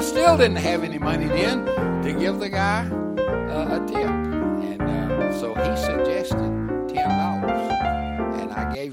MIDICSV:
0, 0, Header, 1, 2, 480
1, 0, Start_track
1, 0, Key_signature, -2, "minor"
1, 0, Tempo, 376884
1, 1302, Time_signature, 4, 2, 24, 8
1, 11141, End_track
2, 0, Start_track
2, 0, Title_t, "Grand piano"
2, 0, Program_c, 0, 0
2, 0, Note_on_c, 0, 58, 60
2, 0, Note_on_c, 0, 60, 51
2, 0, Note_on_c, 0, 62, 51
2, 0, Note_on_c, 0, 63, 64
2, 0, Note_on_c, 0, 70, 74
2, 187, Note_off_c, 0, 58, 0
2, 187, Note_off_c, 0, 60, 0
2, 189, Note_off_c, 0, 70, 0
2, 191, Note_off_c, 0, 62, 0
2, 193, Note_off_c, 0, 63, 0
2, 195, Note_on_c, 0, 72, 103
2, 339, Note_on_c, 0, 41, 79
2, 345, Note_off_c, 0, 72, 0
2, 361, Note_on_c, 0, 69, 56
2, 756, Note_off_c, 0, 41, 0
2, 814, Note_on_c, 0, 53, 56
2, 817, Note_on_c, 0, 57, 50
2, 822, Note_on_c, 0, 63, 65
2, 1097, Note_off_c, 0, 69, 0
2, 1151, Note_off_c, 0, 53, 0
2, 1152, Note_off_c, 0, 57, 0
2, 1155, Note_off_c, 0, 63, 0
2, 1290, Note_on_c, 0, 50, 74
2, 1298, Note_on_c, 0, 34, 78
2, 1653, Note_on_c, 0, 72, 95
2, 1711, Note_off_c, 0, 50, 0
2, 1716, Note_off_c, 0, 34, 0
2, 1766, Note_on_c, 0, 55, 60
2, 1774, Note_on_c, 0, 58, 58
2, 1774, Note_on_c, 0, 60, 50
2, 1778, Note_on_c, 0, 62, 64
2, 1794, Note_off_c, 0, 72, 0
2, 1843, Note_on_c, 0, 70, 80
2, 2107, Note_off_c, 0, 55, 0
2, 2111, Note_off_c, 0, 58, 0
2, 2111, Note_off_c, 0, 60, 0
2, 2113, Note_off_c, 0, 62, 0
2, 2120, Note_off_c, 0, 70, 0
2, 2121, Note_on_c, 0, 72, 93
2, 2255, Note_on_c, 0, 29, 75
2, 2256, Note_on_c, 0, 41, 78
2, 2268, Note_off_c, 0, 72, 0
2, 2309, Note_on_c, 0, 70, 72
2, 2674, Note_off_c, 0, 29, 0
2, 2675, Note_off_c, 0, 41, 0
2, 2736, Note_on_c, 0, 55, 57
2, 2738, Note_on_c, 0, 58, 50
2, 2738, Note_on_c, 0, 60, 51
2, 2742, Note_on_c, 0, 62, 64
2, 3031, Note_off_c, 0, 70, 0
2, 3072, Note_off_c, 0, 55, 0
2, 3073, Note_off_c, 0, 58, 0
2, 3073, Note_off_c, 0, 60, 0
2, 3075, Note_off_c, 0, 62, 0
2, 3223, Note_on_c, 0, 41, 72
2, 3638, Note_off_c, 0, 41, 0
2, 3700, Note_on_c, 0, 53, 55
2, 3707, Note_on_c, 0, 56, 52
2, 3709, Note_on_c, 0, 63, 63
2, 4034, Note_off_c, 0, 53, 0
2, 4038, Note_off_c, 0, 56, 0
2, 4039, Note_off_c, 0, 63, 0
2, 4041, Note_on_c, 0, 72, 96
2, 4170, Note_on_c, 0, 34, 71
2, 4189, Note_off_c, 0, 72, 0
2, 4236, Note_on_c, 0, 70, 77
2, 4517, Note_off_c, 0, 70, 0
2, 4539, Note_on_c, 0, 62, 59
2, 4592, Note_off_c, 0, 34, 0
2, 4643, Note_off_c, 0, 62, 0
2, 4655, Note_on_c, 0, 58, 52
2, 4661, Note_on_c, 0, 56, 57
2, 4662, Note_on_c, 0, 62, 64
2, 4713, Note_on_c, 0, 65, 69
2, 4992, Note_off_c, 0, 58, 0
2, 4995, Note_off_c, 0, 56, 0
2, 4995, Note_off_c, 0, 62, 0
2, 4996, Note_off_c, 0, 65, 0
2, 5029, Note_on_c, 0, 68, 101
2, 5128, Note_on_c, 0, 39, 74
2, 5163, Note_off_c, 0, 68, 0
2, 5183, Note_on_c, 0, 67, 78
2, 5471, Note_off_c, 0, 67, 0
2, 5504, Note_on_c, 0, 63, 88
2, 5551, Note_off_c, 0, 39, 0
2, 5589, Note_off_c, 0, 63, 0
2, 5617, Note_on_c, 0, 55, 58
2, 5620, Note_on_c, 0, 62, 51
2, 5625, Note_on_c, 0, 65, 61
2, 5627, Note_on_c, 0, 63, 57
2, 5953, Note_off_c, 0, 55, 0
2, 5955, Note_off_c, 0, 62, 0
2, 5957, Note_off_c, 0, 65, 0
2, 5958, Note_off_c, 0, 63, 0
2, 6108, Note_on_c, 0, 50, 76
2, 6109, Note_on_c, 0, 34, 80
2, 6488, Note_on_c, 0, 72, 83
2, 6522, Note_off_c, 0, 34, 0
2, 6522, Note_off_c, 0, 50, 0
2, 6586, Note_on_c, 0, 55, 55
2, 6593, Note_on_c, 0, 62, 49
2, 6599, Note_on_c, 0, 65, 66
2, 6601, Note_on_c, 0, 63, 51
2, 6613, Note_off_c, 0, 72, 0
2, 6631, Note_on_c, 0, 74, 85
2, 6918, Note_off_c, 0, 55, 0
2, 6921, Note_off_c, 0, 62, 0
2, 6924, Note_off_c, 0, 65, 0
2, 6925, Note_off_c, 0, 63, 0
2, 7055, Note_off_c, 0, 74, 0
2, 7076, Note_on_c, 0, 38, 79
2, 7115, Note_on_c, 0, 72, 88
2, 7397, Note_off_c, 0, 72, 0
2, 7426, Note_on_c, 0, 74, 91
2, 7486, Note_off_c, 0, 38, 0
2, 7553, Note_on_c, 0, 60, 63
2, 7554, Note_on_c, 0, 62, 54
2, 7560, Note_on_c, 0, 66, 69
2, 7562, Note_off_c, 0, 74, 0
2, 7624, Note_on_c, 0, 72, 83
2, 7881, Note_off_c, 0, 60, 0
2, 7882, Note_off_c, 0, 62, 0
2, 7885, Note_off_c, 0, 66, 0
2, 8029, Note_on_c, 0, 45, 74
2, 8033, Note_off_c, 0, 72, 0
2, 8036, Note_on_c, 0, 33, 73
2, 8442, Note_off_c, 0, 45, 0
2, 8446, Note_off_c, 0, 33, 0
2, 8506, Note_on_c, 0, 60, 57
2, 8510, Note_on_c, 0, 62, 53
2, 8513, Note_on_c, 0, 66, 64
2, 8838, Note_off_c, 0, 60, 0
2, 8840, Note_off_c, 0, 62, 0
2, 8841, Note_off_c, 0, 66, 0
2, 8876, Note_on_c, 0, 78, 95
2, 8979, Note_on_c, 0, 43, 81
2, 9007, Note_off_c, 0, 78, 0
2, 9040, Note_on_c, 0, 79, 104
2, 9397, Note_off_c, 0, 43, 0
2, 9452, Note_on_c, 0, 58, 57
2, 9454, Note_on_c, 0, 57, 62
2, 9455, Note_on_c, 0, 60, 55
2, 9458, Note_on_c, 0, 65, 55
2, 9460, Note_off_c, 0, 79, 0
2, 9466, Note_on_c, 0, 67, 66
2, 9528, Note_on_c, 0, 77, 86
2, 9791, Note_off_c, 0, 57, 0
2, 9791, Note_off_c, 0, 58, 0
2, 9792, Note_off_c, 0, 60, 0
2, 9793, Note_off_c, 0, 65, 0
2, 9798, Note_off_c, 0, 67, 0
2, 9804, Note_off_c, 0, 77, 0
2, 9806, Note_on_c, 0, 79, 108
2, 9938, Note_on_c, 0, 38, 77
2, 9952, Note_off_c, 0, 79, 0
2, 9995, Note_on_c, 0, 77, 88
2, 10356, Note_off_c, 0, 38, 0
2, 10417, Note_off_c, 0, 77, 0
2, 10422, Note_on_c, 0, 57, 58
2, 10429, Note_on_c, 0, 58, 53
2, 10429, Note_on_c, 0, 60, 53
2, 10436, Note_on_c, 0, 65, 56
2, 10437, Note_on_c, 0, 67, 61
2, 10755, Note_off_c, 0, 57, 0
2, 10758, Note_off_c, 0, 58, 0
2, 10758, Note_off_c, 0, 60, 0
2, 10762, Note_off_c, 0, 65, 0
2, 10763, Note_off_c, 0, 67, 0
2, 10910, Note_on_c, 0, 38, 80
2, 11141, Note_off_c, 0, 38, 0
2, 11141, End_track
0, 0, End_of_file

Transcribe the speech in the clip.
still didn't have any money then to give the guy uh, a tip. And uh, so he suggested $10 and I gave